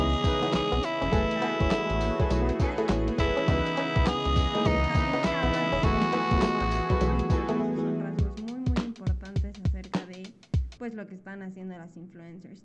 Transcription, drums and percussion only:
0.14 closed hi-hat
0.24 kick, closed hi-hat, tambourine
0.43 closed hi-hat
0.53 snare, clap, closed hi-hat, tambourine
0.72 closed hi-hat
0.83 closed hi-hat, tambourine
1.02 closed hi-hat
1.13 kick, closed hi-hat, tambourine
1.31 closed hi-hat
1.42 closed hi-hat
1.60 kick, closed hi-hat
1.71 snare, clap, closed hi-hat, tambourine
1.90 closed hi-hat
2.01 open hi-hat, tambourine
2.19 kick, closed hi-hat
2.30 closed hi-hat, tambourine
2.49 closed hi-hat
2.59 kick, closed hi-hat, tambourine
2.78 closed hi-hat
2.89 snare, clap, closed hi-hat, tambourine
3.08 closed hi-hat
3.18 kick, closed hi-hat, tambourine
3.37 closed hi-hat
3.48 kick, closed hi-hat, tambourine
3.66 closed hi-hat
3.77 closed hi-hat
3.96 kick, closed hi-hat
4.06 snare, clap, closed hi-hat, tambourine
4.25 closed hi-hat
4.36 kick, open hi-hat, tambourine
4.55 closed hi-hat
4.65 kick, closed hi-hat, tambourine
4.84 closed hi-hat
4.95 kick, closed hi-hat, tambourine
5.13 closed hi-hat
5.24 snare, clap, closed hi-hat, tambourine
5.43 closed hi-hat
5.53 closed hi-hat, tambourine
5.72 closed hi-hat
5.83 kick, closed hi-hat, tambourine
6.01 snare, closed hi-hat
6.12 closed hi-hat
6.31 kick, closed hi-hat
6.42 snare, clap, closed hi-hat, tambourine
6.60 closed hi-hat
6.71 open hi-hat, tambourine
6.90 kick, closed hi-hat
7.01 closed hi-hat, tambourine
7.19 closed hi-hat
7.30 kick, closed hi-hat, tambourine
7.49 closed hi-hat
8.19 kick, closed hi-hat
8.37 closed hi-hat
8.48 closed hi-hat
8.66 kick, closed hi-hat
8.77 snare, clap, closed hi-hat
8.96 closed hi-hat
9.07 kick, closed hi-hat
9.25 closed hi-hat
9.36 kick, closed hi-hat
9.55 closed hi-hat
9.65 kick, closed hi-hat
9.84 closed hi-hat
9.94 snare, clap, closed hi-hat
10.13 closed hi-hat
10.25 closed hi-hat
10.43 closed hi-hat
10.54 kick, closed hi-hat
10.72 closed hi-hat

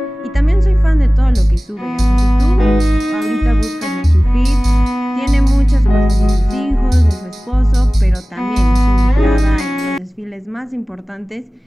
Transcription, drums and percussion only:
1.35 tambourine
1.57 tambourine
1.99 tambourine
2.18 tambourine
2.40 tambourine
2.80 tambourine
3.00 tambourine
3.22 tambourine, triangle
3.63 tambourine
3.81 tambourine
4.04 tambourine
4.45 tambourine
4.64 tambourine
4.86 tambourine
5.27 tambourine
5.47 tambourine
5.68 tambourine
6.10 tambourine
6.29 tambourine
6.50 tambourine
6.92 tambourine
7.11 tambourine
7.33 tambourine
7.74 tambourine
7.94 tambourine
8.15 tambourine
8.56 tambourine
8.75 tambourine
8.98 tambourine
9.38 tambourine
9.58 tambourine
9.78 tambourine, triangle

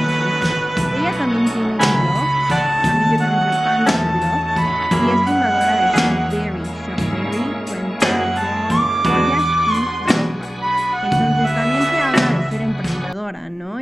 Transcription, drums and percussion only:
0.08 closed hi-hat
0.42 kick, snare, closed hi-hat
0.77 kick, closed hi-hat
1.12 closed hi-hat
1.46 closed hi-hat
1.81 snare, closed hi-hat
2.15 closed hi-hat
2.49 kick, closed hi-hat
2.84 kick, closed hi-hat
3.18 closed hi-hat
3.52 closed hi-hat
3.86 snare, closed hi-hat
4.21 closed hi-hat
4.56 kick, closed hi-hat
4.91 kick, closed hi-hat
5.26 closed hi-hat
5.61 closed hi-hat
5.96 snare, closed hi-hat
6.30 closed hi-hat
6.64 closed hi-hat
6.98 kick, closed hi-hat
7.32 closed hi-hat
7.67 closed hi-hat
8.00 snare, closed hi-hat
8.35 closed hi-hat
8.70 kick, closed hi-hat
9.04 kick, closed hi-hat
9.39 closed hi-hat
9.74 closed hi-hat
10.08 snare, closed hi-hat
10.42 closed hi-hat
10.77 closed hi-hat
11.12 kick, closed hi-hat
11.46 closed hi-hat
11.81 closed hi-hat
12.15 snare, closed hi-hat
12.51 closed hi-hat
12.84 kick, snare, closed hi-hat

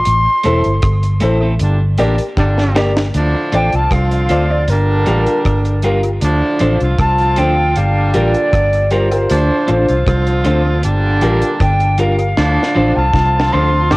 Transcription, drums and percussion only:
0.05 closed hi-hat
0.43 closed hi-hat
0.64 closed hi-hat
0.82 kick, cross-stick, closed hi-hat
1.03 closed hi-hat
1.20 closed hi-hat
1.60 closed hi-hat
1.98 closed hi-hat
2.18 closed hi-hat
2.37 kick, snare
2.58 snare
2.76 snare
2.97 snare
3.14 closed hi-hat
3.52 closed hi-hat
3.72 closed hi-hat
3.91 kick, cross-stick, closed hi-hat
4.11 closed hi-hat
4.29 closed hi-hat
4.68 closed hi-hat
5.06 closed hi-hat
5.27 closed hi-hat
5.45 kick, cross-stick, closed hi-hat
5.65 closed hi-hat
5.82 closed hi-hat
6.03 closed hi-hat
6.21 closed hi-hat
6.59 closed hi-hat
6.80 closed hi-hat
6.99 kick, cross-stick, closed hi-hat
7.18 closed hi-hat
7.36 closed hi-hat
7.76 closed hi-hat
8.14 closed hi-hat
8.34 closed hi-hat
8.53 kick, cross-stick, closed hi-hat
8.73 closed hi-hat
8.90 closed hi-hat
9.12 closed hi-hat
9.30 closed hi-hat
9.68 closed hi-hat
9.88 closed hi-hat
10.06 kick, cross-stick, closed hi-hat
10.27 closed hi-hat
10.45 closed hi-hat
10.83 closed hi-hat
11.21 closed hi-hat
11.42 closed hi-hat
11.60 kick, cross-stick, closed hi-hat
11.80 closed hi-hat
11.98 closed hi-hat
12.19 closed hi-hat
12.37 snare
12.63 snare
13.13 kick, snare
13.40 snare
13.91 snare

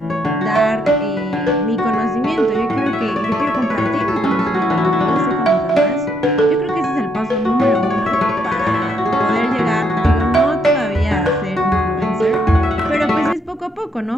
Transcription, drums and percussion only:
10.05 calabash thump
10.34 calabash click
10.80 calabash click
10.96 calabash thump
11.26 calabash click
11.56 calabash click
11.72 calabash thump, calabash click
11.87 calabash click
12.34 calabash click
12.48 calabash thump
12.79 calabash click
13.26 calabash click

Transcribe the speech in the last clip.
dar eh, mi conocimiento, yo quiero que yo quiero compartir mi conocimiento, lo que yo sé con los demás. Yo creo que ese es el paso número uno para poder llegar, digo, no todavía a ser influencer, pero pues es poco a poco, ¿no?